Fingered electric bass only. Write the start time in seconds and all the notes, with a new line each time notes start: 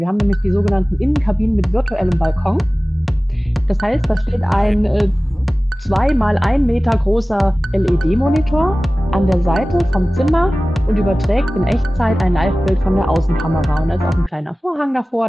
0.20 F2
0.44 F2
0.81 C2
1.29 E2
1.40 C2
1.53 C2
1.88 muted fingered electric bass stroke
2.00 F1
2.36 F2
2.73 D#2
3.08 D#2
3.32 A#1
3.45 A#1
3.80 muted fingered electric bass stroke
3.93 A#1
4.04 F2
4.28 F2
4.65 C2
5.00 muted fingered electric bass stroke
5.13 E2
5.24 C2
5.37 C2
5.72 muted fingered electric bass stroke
5.85 F1
6.20 F2
6.57 D#2
7.29 muted fingered electric bass stroke
7.40 A#1
7.53 D#2
7.64 A#1
7.88 F2
8.12 F2
8.49 C2
8.97 E2
9.08 C2
9.21 C2
9.56 muted fingered electric bass stroke
9.69 F1
10.04 F2
10.41 D#2
11.00 A#1
11.13 A#1
11.48 muted fingered electric bass stroke
11.61 A#1
11.96 F2
12.33 C2
12.81 E2
12.92 C2
13.05 C2
13.40 muted fingered electric bass stroke
13.53 F1
13.88 F2